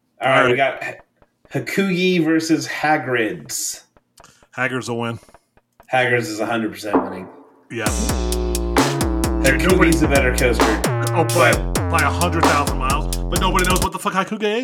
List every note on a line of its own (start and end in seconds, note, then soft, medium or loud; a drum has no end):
0.53 closed hi-hat medium
0.76 closed hi-hat medium
0.99 closed hi-hat medium
1.22 closed hi-hat medium
1.45 closed hi-hat medium
1.51 closed hi-hat medium
1.57 closed hi-hat medium
1.62 closed hi-hat medium
1.68 closed hi-hat medium
1.91 closed hi-hat medium
2.13 closed hi-hat medium
2.37 closed hi-hat medium
2.59 closed hi-hat medium
2.83 closed hi-hat medium
3.05 closed hi-hat medium
3.28 closed hi-hat medium
3.34 closed hi-hat medium
3.40 closed hi-hat medium
3.45 closed hi-hat medium
3.51 closed hi-hat medium
3.74 closed hi-hat medium
3.97 closed hi-hat medium
4.20 closed hi-hat medium
4.43 closed hi-hat medium
4.66 closed hi-hat medium
4.88 closed hi-hat medium
5.12 closed hi-hat medium
5.17 closed hi-hat medium
5.23 closed hi-hat medium
5.29 closed hi-hat medium
5.34 closed hi-hat medium
5.57 closed hi-hat medium
5.80 closed hi-hat medium
6.03 closed hi-hat medium
6.26 closed hi-hat medium
6.49 closed hi-hat medium
6.72 closed hi-hat medium
6.95 snare loud
6.95 clap medium
6.95 closed hi-hat medium
7.18 closed hi-hat medium
7.86 8.08 A#1 loud
7.86 closed hi-hat medium
7.86 crash loud
8.09 8.79 A#1 loud
8.09 closed hi-hat medium
8.32 closed hi-hat medium
8.55 closed hi-hat medium
8.78 9.00 C#3 loud
8.78 snare loud
8.78 clap loud
8.78 closed hi-hat medium
9.01 9.23 A#1 loud
9.01 closed hi-hat medium
9.24 9.68 A#1 loud
9.24 closed hi-hat medium
9.46 closed hi-hat medium
9.70 10.03 A#1 loud
9.70 closed hi-hat medium
9.92 closed hi-hat medium
10.04 10.15 A#1 loud
10.15 10.81 A#1 loud
10.15 closed hi-hat medium
10.38 closed hi-hat medium
10.61 snare loud
10.61 clap medium
10.61 closed hi-hat medium
10.84 11.50 A#2 loud
10.84 closed hi-hat medium
11.07 closed hi-hat medium
11.29 open hi-hat medium
11.53 11.75 F1 loud
11.53 closed hi-hat medium
11.75 12.64 F2 loud
11.75 closed hi-hat medium
11.99 closed hi-hat medium
12.21 closed hi-hat medium
12.44 snare loud
12.44 clap medium
12.44 closed hi-hat medium
12.67 12.89 F1 loud
12.67 closed hi-hat medium
12.90 13.34 F1 loud
12.90 closed hi-hat medium
13.13 closed hi-hat medium
13.36 13.60 F1 loud
13.36 closed hi-hat medium
13.59 13.70 F#1 loud
13.59 closed hi-hat medium
13.64 closed hi-hat medium
13.70 13.81 F1 loud
13.70 closed hi-hat medium
13.76 closed hi-hat medium
13.82 13.86 D#1 loud
13.82 closed hi-hat medium